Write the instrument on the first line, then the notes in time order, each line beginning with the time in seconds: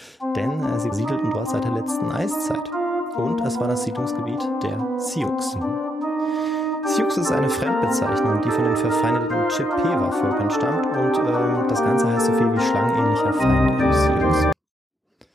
pipe organ
0.22 C4
0.64 D4
1.06 D#4
1.47 C4
1.89 D4
2.31 D#4
2.73 F4
3.15 A#3
3.56 B3
3.97 D4
4.39 C4
4.80 B3
5.21 C4
5.62 D4
6.03 D#4
6.84 D4 G4
7.26 C4 A4
7.67 A#3 A#4
7.87 C4
8.06 D4 G4
8.27 D#4
8.49 A4
8.89 A#4
9.31 F4 C5
9.52 D#4
9.72 D4 F4
9.92 C4
10.12 D4 F#4
10.32 D#4
10.53 D4 A4
10.73 C4
10.95 D4 G4
11.15 D#4
11.35 D4 F#4
11.56 C4
11.76 A#3 G4
12.17 A4
12.57 C4 A#4
12.99 D4
13.19 D#4
13.40 C2 C3 C4 D#5
13.80 D2 D3 G4 D5
14.21 D#2 D#3 C5
14.42 D5